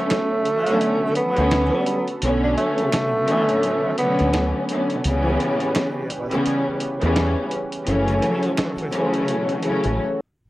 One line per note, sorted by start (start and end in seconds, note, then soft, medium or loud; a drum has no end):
0.00 0.38 D3 medium
0.00 5.00 D3 medium
0.00 0.38 F#3 loud
0.00 0.38 A3 medium
0.00 1.12 A3 medium
0.00 0.39 B3 medium
0.00 5.00 B3 medium
0.00 0.39 C#4 loud
0.00 5.00 F#4 medium
0.00 5.00 A4 medium
0.10 finger snap medium
0.10 snare loud
0.10 snare medium
0.10 closed hi-hat loud
0.45 closed hi-hat medium
0.65 1.12 D3 medium
0.65 1.12 F#3 medium
0.65 1.13 A3 medium
0.65 1.13 B3 medium
0.65 1.13 C#4 loud
0.65 closed hi-hat medium
0.81 closed hi-hat medium
1.15 2.18 B3 loud
1.15 closed hi-hat medium
1.35 1.69 D2 medium
1.35 1.82 D3 loud
1.35 1.83 F#3 medium
1.35 1.83 A3 medium
1.35 1.83 B3 medium
1.35 1.84 C#4 loud
1.35 closed hi-hat soft
1.51 finger snap medium
1.51 snare loud
1.51 closed hi-hat medium
1.86 closed hi-hat medium
2.08 closed hi-hat medium
2.22 2.54 B1 loud
2.22 3.05 D3 loud
2.22 3.05 F#3 loud
2.22 3.06 A3 medium
2.22 3.06 B3 medium
2.22 3.06 C#4 loud
2.22 closed hi-hat loud
2.44 2.57 D4 medium
2.57 3.94 A3 medium
2.57 closed hi-hat medium
2.78 closed hi-hat soft
2.92 finger snap medium
2.92 snare loud
2.92 snare medium
2.92 closed hi-hat loud
3.26 3.93 D3 loud
3.26 3.93 F#3 medium
3.26 3.94 A3 medium
3.26 3.94 B3 medium
3.26 3.94 C#4 loud
3.26 closed hi-hat medium
3.49 closed hi-hat medium
3.63 closed hi-hat medium
3.97 4.64 D3 loud
3.97 4.64 F#3 medium
3.97 4.64 A3 medium
3.97 4.51 B3 medium
3.97 4.65 B3 medium
3.97 4.65 C#4 loud
3.97 closed hi-hat medium
4.19 4.52 D2 medium
4.19 closed hi-hat soft
4.33 finger snap medium
4.33 snare loud
4.33 closed hi-hat medium
4.69 5.02 D3 medium
4.69 5.03 F#3 medium
4.69 5.03 A3 medium
4.69 5.03 B3 medium
4.69 5.04 C#4 medium
4.69 closed hi-hat medium
4.90 closed hi-hat medium
5.04 5.36 C#2 loud
5.04 6.03 C#3 loud
5.04 10.21 E3 medium
5.04 6.04 E3 medium
5.04 6.04 G3 medium
5.04 6.04 B3 loud
5.04 10.21 C#4 medium
5.04 6.05 C#4 loud
5.04 7.84 G4 medium
5.04 7.84 B4 medium
5.04 closed hi-hat loud
5.40 closed hi-hat medium
5.60 closed hi-hat medium
5.75 finger snap medium
5.75 snare loud
5.75 snare medium
5.75 closed hi-hat loud
6.10 closed hi-hat medium
6.30 6.77 C#3 loud
6.30 6.77 E3 medium
6.30 6.77 G3 medium
6.30 6.78 B3 medium
6.30 6.78 C#4 loud
6.30 closed hi-hat medium
6.46 closed hi-hat medium
6.80 closed hi-hat medium
7.00 7.34 E2 medium
7.00 7.47 C#3 loud
7.00 7.48 E3 medium
7.00 7.48 G3 medium
7.00 7.48 B3 medium
7.00 7.49 C#4 loud
7.00 closed hi-hat soft
7.16 finger snap medium
7.16 snare loud
7.16 closed hi-hat medium
7.51 closed hi-hat medium
7.72 closed hi-hat medium
7.85 8.19 F#1 loud
7.85 8.69 C#3 loud
7.85 8.70 E3 medium
7.85 8.70 F#3 medium
7.85 8.70 A3 medium
7.85 8.71 C#4 loud
7.85 10.21 F#4 medium
7.85 10.21 A4 medium
7.85 closed hi-hat loud
8.08 closed hi-hat soft
8.22 closed hi-hat medium
8.43 closed hi-hat medium
8.57 finger snap medium
8.57 snare loud
8.57 snare medium
8.57 closed hi-hat loud
8.78 closed hi-hat soft
8.91 9.58 C#3 medium
8.91 9.58 E3 medium
8.91 9.58 F#3 medium
8.91 9.59 A3 medium
8.91 9.59 C#4 loud
8.91 closed hi-hat medium
9.14 closed hi-hat medium
9.28 closed hi-hat medium
9.49 closed hi-hat soft
9.62 9.98 C#3 loud
9.62 9.98 E3 medium
9.62 9.99 F#3 medium
9.62 9.99 A3 medium
9.62 9.99 C#4 loud
9.62 closed hi-hat medium
9.84 9.98 A1 medium
9.84 closed hi-hat soft